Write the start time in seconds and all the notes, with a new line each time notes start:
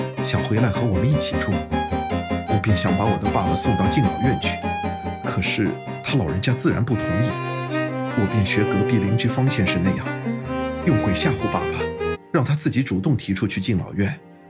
Already playing: C5
0.16 C3 G3 D#4 D#5
0.36 C3 G3 D#4
0.56 C3 G3 D#4 D5
0.75 C3 G3 D#4
0.94 D#2 G3 C4 C5
1.12 D#2 G3 C4 D5
1.33 D#2 G3 C4 D#5
1.51 D#2 G3 C4 F5
1.71 D#2 G3 C4 G#5
1.91 D#2 G3 C4 G5
2.10 F2 G#3 C4 F5
2.30 F2 G#3 C4
2.47 F2 G#3 C4 G5
2.67 F2 G#3 C4 D#5
2.87 F2 G#3 C4 F5
3.06 F2 G#3 C4 G#5
3.25 D#2 G3 C4 G5
3.31 F5
3.41 G5
3.45 D#2 G3 C4
3.64 D#2 G3 C4 G#5
3.84 D#2 G3 C4
4.03 D#2 G3 C4 G5
4.24 D#2 G3 C4
4.43 F2 G#3 D4 F5
4.63 F2 G#3 D4 G#5
4.83 F2 G#3 D4 G5
5.03 F2 G#3 D4
5.24 B2 G3 D4 F5
5.44 B2 G3 D4
5.65 C3 G3 D#4 F5
5.86 C3 G3 D#4
6.07 C3 G3 D#4 D#5
6.28 C3 G3 D#4
6.49 C3 G3 D#4
6.70 C3 G3 D#4
6.89 C3 D#4 G4 D#5
7.09 C5 G5
7.29 F4 G4 D#5
7.48 C5 G5
7.68 D#4 G4 D#5
7.88 C4 C5 G5
8.08 B2 D4 B4 F5
8.27 F4 D5 G5
8.47 G4 B4 F5
8.68 D5 G5
8.87 B4 F5
9.07 D5 G5
9.26 C3 C4 G4 D#5
9.45 D4 C5 G5
9.66 D#4 G4 D#5
9.85 C4 C5 G5
10.04 D4 G4 D#5
10.24 A#3 C5 G5
10.43 D#2 C4 G4 D#5
10.62 C5 G5
10.81 D#4 G4 D#5
11.01 C5 G5
11.19 G4 D#5
11.39 F4 C5 G5
11.60 E2 G4
11.77 A#4 C5
11.98 E2 G#4